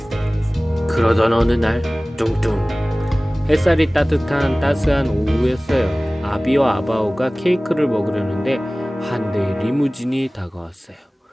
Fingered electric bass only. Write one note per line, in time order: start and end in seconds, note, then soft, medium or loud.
0.13 0.52 G#1 medium
0.56 0.95 D#2 loud
0.98 1.18 F2 medium
1.41 2.02 D#2 medium
2.28 2.66 G#1 loud
2.71 3.09 G#1 medium
3.13 3.52 G1 medium
3.57 3.95 F1 medium
4.00 4.19 D#2 medium
4.42 4.62 D#2 medium
4.64 4.83 G2 medium
4.84 5.23 D2 medium
5.28 5.48 D2 medium
5.71 9.74 D#2 medium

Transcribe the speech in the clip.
그러던 어느 날, 뚱뚱. 햇살이 따뜻한 따스한 오후였어요. 아비와 아바오가 케이크를 먹으려는데 한 대의 리무진이 다가왔어요.